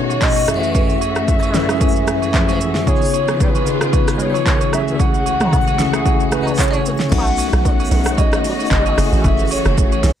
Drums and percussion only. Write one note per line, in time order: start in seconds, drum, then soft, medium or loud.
0.10 high agogo medium
0.10 shaker medium
0.22 kick medium
0.22 clap loud
0.22 shaker medium
0.36 high agogo medium
0.36 shaker medium
0.48 cross-stick medium
0.48 shaker loud
0.63 shaker soft
0.75 kick loud
0.75 high agogo medium
0.75 shaker medium
0.89 shaker soft
1.01 high agogo medium
1.01 shaker medium
1.16 cross-stick medium
1.16 shaker soft
1.28 kick medium
1.28 shaker medium
1.43 high agogo medium
1.43 shaker medium
1.54 snare medium
1.54 shaker loud
1.69 cross-stick medium
1.69 shaker medium
1.81 kick loud
1.81 high agogo medium
1.81 shaker medium
1.96 shaker medium
2.07 cross-stick loud
2.07 shaker medium
2.22 high agogo medium
2.22 shaker medium
2.34 kick medium
2.34 clap loud
2.34 shaker medium
2.49 high agogo medium
2.49 shaker medium
2.61 shaker loud
2.75 snare medium
2.75 shaker soft
2.87 kick loud
2.87 high agogo medium
2.87 shaker medium
3.02 shaker medium
3.14 high agogo medium
3.14 shaker medium
3.28 cross-stick medium
3.28 shaker soft
3.40 kick loud
3.40 shaker medium
3.55 high agogo medium
3.55 shaker medium
3.66 shaker loud
3.81 cross-stick loud
3.81 shaker medium
3.93 kick loud
3.93 high agogo medium
3.93 shaker medium
4.08 cross-stick medium
4.08 shaker medium
4.20 shaker medium
4.34 high agogo medium
4.34 shaker medium
4.46 kick loud
4.46 clap loud
4.46 shaker medium
4.61 high agogo medium
4.61 shaker medium
4.73 cross-stick medium
4.73 shaker loud
4.88 shaker soft
4.99 kick loud
4.99 high agogo medium
4.99 shaker medium
5.14 shaker medium
5.26 high agogo medium
5.26 shaker medium
5.40 cross-stick medium
5.40 mid tom medium
5.40 shaker medium
5.53 kick loud
5.53 low woodblock medium
5.53 shaker medium
5.67 high agogo medium
5.67 shaker medium
5.79 snare medium
5.79 shaker loud
5.93 cross-stick loud
5.93 shaker medium
6.05 kick loud
6.05 high agogo medium
6.05 shaker medium
6.20 shaker medium
6.32 cross-stick medium
6.32 shaker loud
6.47 high agogo medium
6.47 shaker medium
6.59 kick medium
6.59 clap loud
6.59 low woodblock medium
6.59 shaker medium
6.73 high agogo medium
6.73 shaker medium
6.86 shaker loud
7.00 snare medium
7.00 shaker medium
7.12 kick loud
7.12 crash loud
7.12 high agogo medium
7.12 shaker medium
7.27 shaker medium
7.38 open hi-hat medium
7.38 high agogo medium
7.38 shaker medium
7.53 cross-stick medium
7.53 shaker medium
7.65 kick loud
7.65 shaker medium
7.80 high agogo medium
7.80 shaker medium
7.91 open hi-hat medium
7.91 shaker loud
8.06 cross-stick loud
8.06 shaker medium
8.18 kick loud
8.18 high agogo medium
8.18 shaker medium
8.33 cross-stick loud
8.33 shaker medium
8.44 open hi-hat medium
8.44 shaker loud
8.59 high agogo medium
8.59 shaker medium
8.71 kick medium
8.71 clap loud
8.71 shaker medium
8.86 high agogo medium
8.86 shaker medium
8.98 cross-stick medium
8.98 open hi-hat medium
8.98 shaker loud
9.13 shaker medium
9.24 kick loud
9.24 high agogo medium
9.24 shaker medium
9.39 shaker medium
9.51 open hi-hat medium
9.51 high agogo medium
9.51 shaker medium
9.65 cross-stick medium
9.65 shaker medium
9.78 kick loud
9.78 shaker medium
9.92 high agogo medium
9.92 shaker medium
10.03 snare medium
10.03 open hi-hat medium
10.03 shaker loud